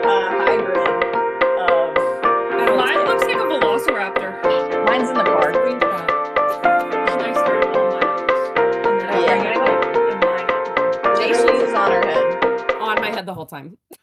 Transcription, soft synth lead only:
X:1
M:4/4
L:1/16
Q:"Swing 16ths" 1/4=109
K:Cmix
V:1 name="Soft synth lead"
B z2 B z c c z B z c z c z c z | d z2 c z d c z c z B z4 z | c z2 c z d d z c z d z d z d z | f z2 c z d c z c z d z c z B z |
B z2 B z c c z B z c z c z c z | d z2 c z d c z c z B z4 z |]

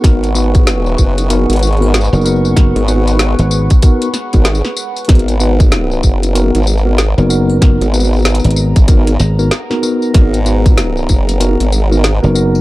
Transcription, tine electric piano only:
X:1
M:4/4
L:1/16
Q:"Swing 16ths" 1/4=95
K:G#m
V:1 name="Tine electric piano"
[B,DFA] z [B,DFB]6 [B,DFA] z2 [B,DFA] z [B,DFA] [B,DFA]2 | [B,DFA] z [B,DFB]6 [B,DFA] z2 [B,DFA] z4 | [B,DFA] z [B,DFB]6 [B,DFA] z2 [B,DFA] z [B,DFA] [B,DFA]2 | [B,DFA] z [B,DFB]6 [B,DFA] z2 [B,DFA] z [B,DFA] [B,DFA]2 |
[B,DFA] z [B,DFB]6 [B,DFA] z2 [B,DFA] z [B,DFA] [B,DFA]2 |]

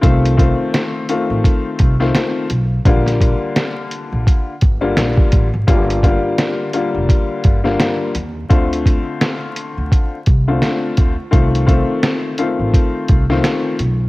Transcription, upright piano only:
X:1
M:4/4
L:1/16
Q:"Swing 16ths" 1/4=85
K:Fmix
V:1 name="Upright piano"
[E,A,CF]2 [E,A,CF]4 [E,A,CF]4- [E,A,CF] [E,A,CF]3 z2 | [D,G,B,F]8- [D,G,B,F] z2 [D,G,B,F]4 z | [D,G,B,F]2 [D,G,B,F]4 [D,G,B,F]4- [D,G,B,F] [D,G,B,F]3 z2 | [D,A,CF]8- [D,A,CF] z2 [D,A,CF]4 z |
[E,A,CF]2 [E,A,CF]4 [E,A,CF]4- [E,A,CF] [E,A,CF]3 z2 |]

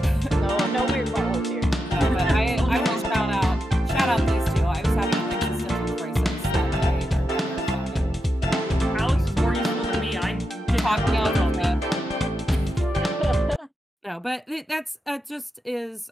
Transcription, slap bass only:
X:1
M:4/4
L:1/16
Q:"Swing 16ths" 1/4=106
K:Gdor
V:1 name="Slap bass" clef=bass
G,,,2 G,,, z3 D,,2 B,,,2 z B,,, z G,,, F,,, ^F,,, | F,,,2 F,,, z3 C,,2 A,,, z A,,, F,,, F,, D,, z _A,,, | G,,,2 G,,, z3 D,,2 B,,,2 z B,,, z G,,, F,,, ^F,,, | F,,,2 F,,, z3 C,,2 F,,,2 z F,,, z E,,, A,,, _A,,, |
G,,,2 G,,, z3 D,,2 B,,,2 z B,,, z G,,, D,, _E,, | D,,2 D,, z3 A,,,2 G,,,2 z G,,, z F,,, A,,, _A,,, |]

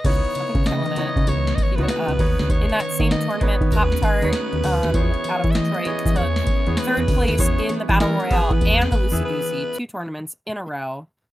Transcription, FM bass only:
X:1
M:4/4
L:1/16
Q:"Swing 16ths" 1/4=98
K:Elyd
V:1 name="FM bass" clef=bass
C,, z C, C, C, z C, C, C,,2 z C,, z C,, D,, =D,, | D,, z D, D, D, z D, D, D,,2 z D,, z D,, =D,, ^D,, | E,, z E, E, E, z E, E, E,,2 z E,, z E,, =D,, ^D,, | E,, z E, E, E, z E, E, E,,2 z E,, z4 |]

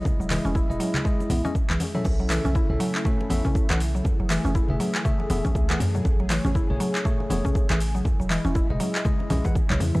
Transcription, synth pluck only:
X:1
M:4/4
L:1/16
Q:"Swing 16ths" 1/4=120
K:F#dor
V:1 name="Synth pluck" clef=bass
z F, E, C E z F, z G, z B, C z E, z F, | z F, E, C E z F, z A, z B, C z E, z F, | z F, E, C E z F, z A, z B, C z E, z F, | z F, E, C E z F, z A, z B, C z E, z F, |
z F, E, C E z F, z G, z C E, z F, C, E, |]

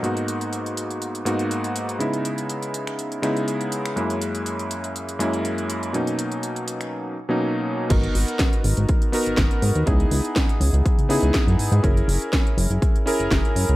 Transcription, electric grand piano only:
X:1
M:4/4
L:1/16
Q:"Swing 16ths" 1/4=122
K:G#m
V:1 name="Electric grand piano"
[G,,A,B,DF]8- [G,,A,B,DF]2 [G,,A,B,DF]6 | [C,G,B,DE]8- [C,G,B,DE]2 [C,G,B,DE]6 | [F,,G,A,CE]8- [F,,G,A,CE]2 [F,,G,A,CE]6 | [B,,F,A,CD]8- [B,,F,A,CD]2 z [B,,F,A,CD]4- [B,,F,A,CD] |
[B,DFA]8- [B,DFA]2 [B,DFA]6 | [B,DEG]8- [B,DEG]2 [B,DEG]6 | [CEGA]8- [CEGA]2 [CEGA]6 |]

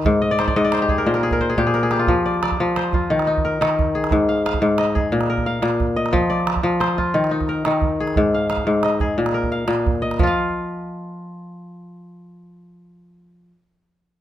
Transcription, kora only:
X:1
M:12/8
L:1/16
Q:3/8=118
K:Eb
V:1 name="Kora"
z2 e d c d e d c G A B c B A B c A G A B A G F- | F z d2 d4 c2 F4 E2 B6 A2- | A2 f2 f4 e2 A4 B2 f6 e2- | e2 d6 c2 F4 E2 B6 A2- |
A2 f2 f4 e2 A4 B2 f6 e2- | e2 z16 z6 | z24 |]
V:2 name="Kora" clef=bass
A,,4 z2 A,,4 z2 B,,4 z2 B,,4 z2 | F,4 z2 F,4 z2 E,4 z2 E,4 z2 | A,,4 z2 A,,4 z2 B,,4 z2 B,,4 z2 | F,4 z2 F,4 z2 E,4 z2 E,4 z2 |
A,,4 z2 A,,4 z2 B,,4 z2 B,,4 z2 | [F,Ff]24- | [F,Ff]24 |]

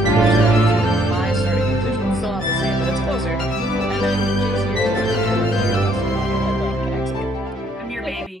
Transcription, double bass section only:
X:1
M:3/4
L:1/8
Q:1/4=152
K:C
V:1 name="Double bass section" clef=bass
A,,,4 F,,,2 | G,,,4 G,,, z | C,,6 | G,,,6 |
A,,,4 G,,,2 | C,,4- C,, z | C,,2 C,,2 C,,2 |]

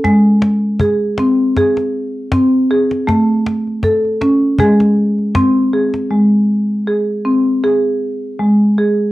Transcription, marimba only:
X:1
M:4/4
L:1/8
Q:"Swing 16ths" 1/4=79
K:none
V:1 name="Marimba"
^G,2 ^G ^B, G2 B, G | z2 A ^C ^G2 ^B, G | z2 ^G ^B, G2 ^G, G |]
V:2 name="Marimba" clef=bass
z8 | A,4 ^G,4 | ^G,8 |]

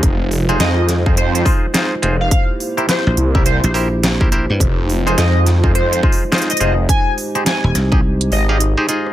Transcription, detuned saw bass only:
X:1
M:4/4
L:1/8
Q:"Swing 16ths" 1/4=105
K:Fm
V:1 name="Detuned saw bass" clef=bass
F,,,2 F,,3 z2 F,,, | z3 C,, z4 | F,,,2 F,,3 z2 F,,, | z4 z A,,, z2 |]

